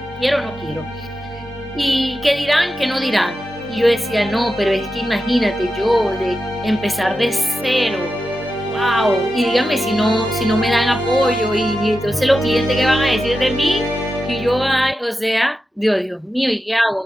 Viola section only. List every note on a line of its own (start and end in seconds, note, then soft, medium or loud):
0.00 2.39 A#4 soft
0.00 2.39 G5 soft
2.41 7.23 A#4 soft
2.41 7.23 G5 soft
7.27 12.08 G4 medium
7.27 12.09 A#4 medium
12.11 14.51 G4 medium
12.11 14.50 A#4 medium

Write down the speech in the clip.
quiero, no quiero. Y qué dirán, qué no dirán. Y yo decía, no, pero es que imagínate yo de empezar de cero, wow, y díganme si no, si no me dan apoyo y, entonces los clientes que van a decir de mí, si yo, o sea, Dios, Dios mío, ¿y qué hago?